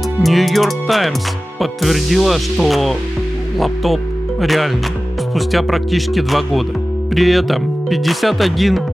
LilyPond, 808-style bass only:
\new Staff \with { instrumentName = "808-style bass" } { \clef bass \time 4/4 \key b \minor \tempo 4 = 134 d,8 d4. r8 fis,8 r4 | b,,4. d,8. b,,8. a,,4~ | a,,2 r8 b,,8 b,,8 b,8 | d,2. d,4~ |
d,8 d4. r8 fis,8 d,8 d16 d,16 | }